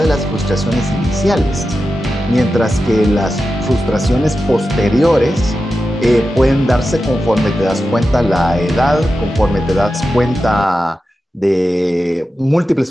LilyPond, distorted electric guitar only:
\new Staff \with { instrumentName = "Distorted electric guitar" } { \clef bass \time 4/4 \key g \mixolydian \tempo 4 = 90 <g, d g>8 <d g>8 <g, d g>8 <d g>8 <g, d g>8 <d g>8 <g, d g>8 <d g>8 | <g, d g>8 <d g>8 <g, d g>8 <d g>8 <g, d g>8 <d g>8 <g, d g>8 <d g>8 | <a, e a>8 <e a>8 <a, e a>8 <e a>8 <a, e a>8 <e a>8 <a, e a>8 <e a>8 | <e, b, e>8 <b, e>8 <e, b, e>8 <b, e>8 <e, b, e>8 <b, e>8 <e, b, e>8 <b, e>8 | }